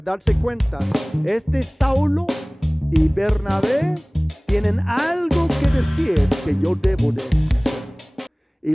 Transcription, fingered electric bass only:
0.27 D#2
0.80 G2
0.95 muted fingered electric bass stroke
1.14 D#3
1.47 D#2
1.96 F#2
2.62 D#2
2.81 D2
2.96 D#2
3.48 G2
3.63 muted fingered electric bass stroke
3.81 D#3
4.15 D#2
4.64 F#2
5.31 D#2
5.50 D2
5.65 D#2
6.17 F#2
6.32 muted fingered electric bass stroke
6.50 G2
6.99 A#2
7.32 D#3

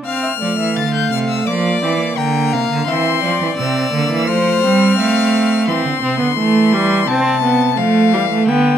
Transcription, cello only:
0.41 F3
0.59 E3
0.77 D3
1.12 C3
1.48 F3
1.83 E3
2.18 D3
2.53 C3
2.70 D3
2.88 E3
3.23 F3
3.41 E3
3.58 C3
3.93 D3
4.10 E3
4.28 F3
4.63 G3
4.98 A3
5.68 E3
5.85 D3
6.03 C3
6.20 D3
6.37 E3
7.08 C3
7.78 F3
8.13 E3
8.48 D3

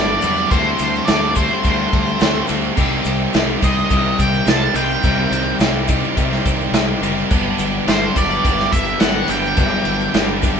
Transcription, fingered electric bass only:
Already playing: G1
0.23 E2
0.52 D2
0.80 D2
1.09 D2
1.65 D2
1.93 D2
2.21 D2
2.50 D2
2.78 C2
3.05 C2
3.35 C2
3.62 C2
3.91 C2
4.19 C2
4.46 C2
4.74 C2
5.05 C2
5.31 C2
5.59 C2
6.17 C2
6.46 C2
6.72 C2
7.01 F#1
7.32 G1
7.59 G1
7.87 G1
8.17 G1
8.45 G1
8.73 G1
9.01 G1
9.29 G1
9.58 G1
9.86 G1
10.15 G1

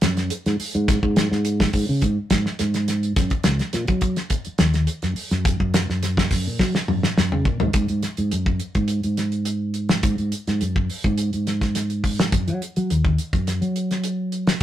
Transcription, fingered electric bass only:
0.03 F#2
0.46 G#2
0.59 muted fingered electric bass stroke
0.75 G#2
1.03 G#2
1.31 G#2
1.74 G#2
1.89 C#3
2.02 G#2
2.31 G#2
2.60 G#2
3.17 F#2
3.46 C#2
3.74 A#2
3.88 F#3
4.47 muted fingered electric bass stroke
4.60 D#2
5.03 F#2
5.17 muted fingered electric bass stroke
5.31 F#2
5.60 F#2
5.89 F#2
6.31 F#2
6.47 A#2
6.60 F#3
6.89 F#2
7.18 F#2
7.33 C#3
7.45 A#2
7.60 G#2
7.74 G#2
7.90 G#2
8.18 G#2
8.32 F#2
8.75 G#2
9.04 G#2
10.04 G#2
10.19 G#2
10.48 G#2
10.62 F#2
11.04 G#2
11.34 G#2
12.32 F#2
12.47 F#3
12.77 F#3
12.91 D#2
13.33 F#2
13.61 F#3

